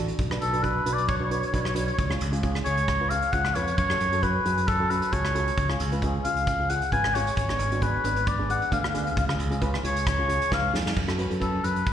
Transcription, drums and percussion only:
0.08 closed hi-hat
0.19 kick, closed hi-hat
0.31 cross-stick
0.42 closed hi-hat
0.53 closed hi-hat
0.64 kick, closed hi-hat
0.86 closed hi-hat
0.98 closed hi-hat
1.08 kick, closed hi-hat
1.31 closed hi-hat
1.43 closed hi-hat
1.54 kick, closed hi-hat
1.65 cross-stick
1.76 closed hi-hat
1.88 closed hi-hat
1.99 kick, closed hi-hat
2.11 cross-stick
2.21 closed hi-hat
2.33 closed hi-hat
2.43 kick, closed hi-hat
2.55 cross-stick
2.66 closed hi-hat
2.77 closed hi-hat
2.88 kick, cross-stick, closed hi-hat
3.10 closed hi-hat
3.22 closed hi-hat
3.32 kick, closed hi-hat
3.45 cross-stick
3.55 closed hi-hat
3.68 closed hi-hat
3.78 kick, closed hi-hat
3.90 cross-stick
4.00 closed hi-hat
4.13 closed hi-hat
4.23 kick, closed hi-hat
4.46 closed hi-hat
4.58 closed hi-hat
4.68 kick, closed hi-hat
4.90 closed hi-hat
5.02 closed hi-hat
5.13 kick, closed hi-hat
5.25 cross-stick
5.35 closed hi-hat
5.48 closed hi-hat
5.58 kick, closed hi-hat
5.70 cross-stick
5.80 closed hi-hat
5.92 closed hi-hat
6.02 kick, closed hi-hat
6.25 closed hi-hat
6.37 closed hi-hat
6.47 kick, closed hi-hat
6.70 closed hi-hat
6.82 closed hi-hat
6.92 kick, closed hi-hat
7.04 cross-stick
7.15 closed hi-hat
7.27 closed hi-hat
7.37 kick, closed hi-hat
7.49 cross-stick
7.60 closed hi-hat
7.72 closed hi-hat
7.82 kick, closed hi-hat
8.05 closed hi-hat
8.16 closed hi-hat
8.27 kick, closed hi-hat
8.50 closed hi-hat
8.62 closed hi-hat
8.72 kick, closed hi-hat
8.84 cross-stick
8.95 closed hi-hat
9.07 closed hi-hat
9.17 kick, closed hi-hat
9.29 cross-stick
9.40 closed hi-hat
9.52 closed hi-hat
9.62 kick, closed hi-hat
9.74 cross-stick
9.85 closed hi-hat
9.96 closed hi-hat
10.07 kick, cross-stick, closed hi-hat
10.29 closed hi-hat
10.42 closed hi-hat
10.52 kick, snare
10.75 snare
10.86 snare
10.97 kick, crash
11.09 cross-stick
11.19 closed hi-hat
11.31 closed hi-hat
11.41 kick, closed hi-hat
11.64 closed hi-hat
11.76 closed hi-hat
11.86 kick, closed hi-hat

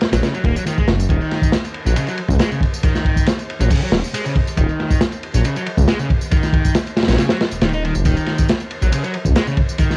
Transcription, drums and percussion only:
0.01 snare, ride
0.13 snare, ride, tambourine
0.23 snare, ride, tambourine
0.34 ride, tambourine
0.44 kick, ride
0.56 ride, tambourine
0.66 snare, ride, tambourine
0.78 kick, tambourine
0.88 snare, ride
1.00 ride, tambourine
1.09 kick, ride, tambourine
1.21 ride, tambourine
1.31 snare, ride
1.42 kick, tambourine
1.52 snare, ride, tambourine
1.65 ride, tambourine
1.74 ride
1.86 tambourine
1.96 ride, tambourine
2.07 ride, tambourine
2.18 ride
2.29 kick, tambourine
2.39 snare, ride, tambourine
2.52 tambourine
2.60 kick, ride
2.74 tambourine
2.83 kick, ride, tambourine
2.95 snare, tambourine
3.05 kick, ride
3.16 kick, tambourine
3.26 snare, ride, tambourine
3.39 ride, tambourine
3.50 ride
3.60 ride, tambourine
3.70 kick, open hi-hat, tambourine
3.82 ride, tambourine
3.92 snare, ride
4.04 tambourine
4.14 ride, tambourine
4.26 tambourine
4.36 kick, ride
4.47 ride, tambourine
4.57 kick, ride, tambourine
4.69 ride, tambourine
4.80 snare, ride
4.90 kick, tambourine
5.01 snare, ride, tambourine
5.12 ride, tambourine
5.23 ride
5.34 tambourine
5.44 ride, tambourine
5.56 ride, tambourine
5.66 ride
5.77 kick, tambourine
5.88 snare, ride, tambourine
5.99 tambourine
6.10 kick, ride
6.21 tambourine
6.31 kick, ride, tambourine
6.43 snare, tambourine
6.53 kick, ride
6.65 kick, tambourine
6.75 snare, ride, tambourine
6.87 ride, tambourine
6.97 snare, ride
7.02 snare, ride
7.08 snare, ride, tambourine
7.12 snare, ride
7.18 snare, ride, tambourine
7.29 snare, ride, tambourine
7.41 snare, ride
7.51 ride, tambourine
7.61 snare, ride, tambourine
7.73 ride, tambourine
7.85 ride
7.95 tambourine
8.05 kick, ride, tambourine
8.17 ride, tambourine
8.26 snare, ride
8.38 kick, tambourine
8.48 snare, ride, tambourine
8.60 ride, tambourine
8.71 ride
8.82 tambourine
8.92 ride, tambourine
9.04 ride, tambourine
9.14 ride
9.25 kick, tambourine
9.36 snare, ride, tambourine
9.47 tambourine
9.57 kick, ride
9.69 tambourine
9.78 kick, ride, tambourine
9.91 snare, tambourine

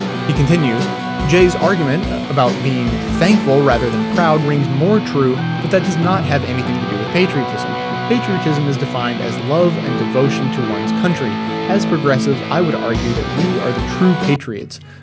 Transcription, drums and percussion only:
0.15 tambourine
0.36 kick, open hi-hat, tambourine
0.78 snare, open hi-hat, tambourine
0.99 tambourine
1.19 kick, open hi-hat
1.31 snare
1.40 kick, tambourine
1.61 snare, open hi-hat, tambourine
1.82 tambourine
2.03 kick, open hi-hat, tambourine
2.45 snare, open hi-hat, tambourine
2.66 tambourine
2.87 kick, open hi-hat
2.99 snare
3.09 kick, tambourine
3.29 snare, open hi-hat, tambourine
3.51 tambourine
3.71 kick, open hi-hat, tambourine
4.13 snare, open hi-hat, tambourine
4.34 tambourine
5.82 snare
6.02 mid tom
6.13 floor tom
12.95 kick, crash
13.06 snare
13.15 kick, tambourine
13.28 snare
13.37 snare, open hi-hat, tambourine
13.57 tambourine
13.79 kick, open hi-hat, tambourine
14.20 snare, open hi-hat, tambourine

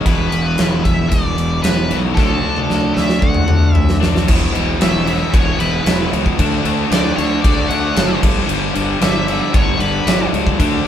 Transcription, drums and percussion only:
0.06 kick, ride
0.32 ride
0.58 snare, ride
0.85 kick, ride
1.12 kick, ride
1.38 ride
1.64 snare, ride
1.91 ride
2.17 kick, snare
2.30 high tom
2.56 high tom
2.70 snare
2.97 snare
3.09 snare
3.22 kick
3.34 mid tom
3.48 mid tom
3.75 floor tom
3.89 snare
4.03 snare
4.16 snare
4.28 kick, crash
4.55 crash
4.81 snare, crash
5.07 crash
5.34 kick, crash
5.60 crash
5.86 snare, crash
6.13 crash
6.26 kick
6.39 kick, crash
6.65 crash
6.92 snare, crash
7.18 crash
7.44 kick, crash
7.70 crash
7.96 snare, crash
8.23 kick, crash
8.49 crash
8.75 crash
9.01 snare, crash
9.28 crash
9.54 kick, crash
9.80 crash
10.07 snare, crash
10.34 crash
10.47 kick
10.60 kick, crash

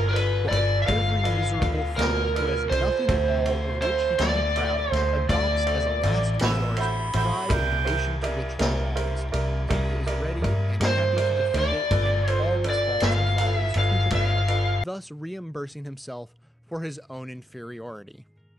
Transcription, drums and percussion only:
0.16 ride
0.52 ride
0.88 kick, ride
1.25 ride
1.62 kick, ride
1.99 snare, ride
2.36 ride
2.72 ride
3.09 kick, ride
3.46 ride
3.82 ride
4.19 snare, ride
4.56 ride
4.93 snare, ride
5.29 kick, ride
5.67 ride
6.03 ride
6.39 snare, ride
6.77 ride
7.13 ride
7.50 kick, ride
7.87 ride
8.24 ride
8.59 snare, ride
8.97 ride
9.34 ride
9.70 kick, ride
10.07 ride
10.44 kick, ride
10.81 snare, ride
11.18 ride
11.54 ride
11.91 kick, ride
12.27 ride
12.64 ride
13.00 snare, ride
13.38 ride
13.74 ride
14.11 kick, ride
14.48 ride

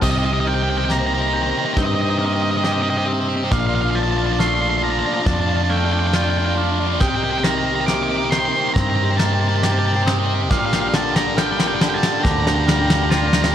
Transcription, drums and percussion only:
0.02 kick, snare, crash
0.90 snare
1.77 kick, snare
2.64 snare
3.51 kick, snare
4.40 snare
5.26 kick, snare
6.13 snare
7.00 kick, snare
7.44 snare
7.88 snare
8.32 snare
8.76 kick, snare
9.19 snare
9.63 snare
10.07 snare
10.51 kick, snare
10.73 snare
10.94 snare
11.16 snare
11.38 snare
11.60 snare
11.81 snare
12.03 snare
12.25 kick, snare
12.47 snare
12.68 snare
12.90 snare
13.12 snare
13.33 snare
13.44 snare

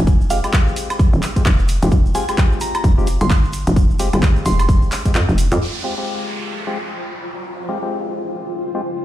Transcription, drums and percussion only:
0.07 kick, closed hi-hat, shaker
0.21 shaker
0.30 open hi-hat, shaker
0.44 closed hi-hat, high woodblock, shaker
0.53 kick, clap, closed hi-hat, shaker
0.68 shaker
0.76 open hi-hat, shaker
0.90 closed hi-hat, high woodblock, shaker
0.99 kick, closed hi-hat, shaker
1.13 shaker
1.22 clap, open hi-hat, shaker
1.36 kick, closed hi-hat, shaker
1.46 kick, clap, closed hi-hat, shaker
1.59 shaker
1.68 open hi-hat, shaker
1.82 closed hi-hat, shaker
1.92 kick, closed hi-hat, shaker
2.06 shaker
2.15 open hi-hat, shaker
2.28 closed hi-hat, high woodblock, shaker
2.38 kick, clap, closed hi-hat, shaker
2.52 shaker
2.61 open hi-hat, shaker
2.75 closed hi-hat, high woodblock, shaker
2.84 kick, closed hi-hat, shaker
2.99 shaker
3.07 open hi-hat, shaker
3.21 closed hi-hat, shaker
3.30 kick, clap, open hi-hat, shaker
3.44 shaker
3.53 open hi-hat, shaker
3.67 closed hi-hat, shaker
3.76 kick, closed hi-hat, shaker
3.91 shaker
3.99 open hi-hat, shaker
4.12 closed hi-hat, high woodblock, shaker
4.22 kick, clap, closed hi-hat, shaker
4.36 shaker
4.46 open hi-hat, shaker
4.59 closed hi-hat, high woodblock, shaker
4.69 kick, closed hi-hat, shaker
4.82 shaker
4.92 clap, open hi-hat, shaker
5.05 kick, closed hi-hat, shaker
5.14 clap, open hi-hat, shaker
5.29 shaker
5.38 open hi-hat, shaker
5.52 closed hi-hat, shaker

